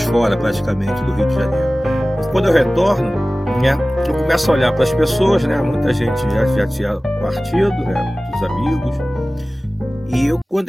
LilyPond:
<<
  \new Staff \with { instrumentName = "Grand piano" } { \time 4/4 \key c \minor \tempo 4 = 185 <bes, bes bes'>4 <d d' f'>8 <d d' f'>4 <b, b b'>4 <c c' c''>8~ | <c c' c''>8 <ees ees' g'>4 <c c' c''>8 <ees ees' g'>8 <ees ees' g'>4 <d d' f'>8 | <bes, bes bes'>4 <d d' f'>8 <d d' f'>4 <b, b b'>4 <c c' c''>8~ | <c c' c''>8 <ees ees' g'>4 <c c' c''>8 <ees ees' g'>8 <ees ees' g'>4 <d d' f'>8 |
<bes, bes bes'>4 <d d' f'>8 <d d' f'>4 <b, b b'>4 <c c' c''>8 | r4. d''8 <b' c''>8 f''8 aes''8 fis''8 | \tuplet 3/2 { g''8 aes''8 g''8 } f''8 bes''8 b''8 g''8 d''8 b'8 | bes'8 r2 r8 <f' f''>4 | }
  \new Staff \with { instrumentName = "Grand piano" } { \time 4/4 \key c \minor r1 | r1 | r1 | r1 |
r1 | <ees bes d'>8 r4. <g bes c'>2 | <f bes d'>8 r4. <f b d'>2 | <ees bes d'>8 r4. <g bes c'>4. r8 | }
  \new Staff \with { instrumentName = "Bassoon" } { \clef bass \time 4/4 \key c \minor g8 f4. r2 | g8 c'4 c'4 bes8 aes8 f8~ | f8 f4 g4 r4. | f8 ees4 c'4 bes4 aes8 |
f8 d4. r2 | r1 | r1 | r1 | }
  \new Staff \with { instrumentName = "Fingered electric bass" } { \clef bass \time 4/4 \key c \minor bes,,4. g,,4. c,4~ | c,4. aes,,4. bes,,4~ | bes,,4. g,,4. c,4~ | c,4. aes,,4. bes,,4~ |
bes,,4. g,,4. c,4~ | c,4. aes,,4. bes,,4~ | bes,,4. g,,4 b,,8 c,4~ | c,4. aes,,4. bes,,4 | }
>>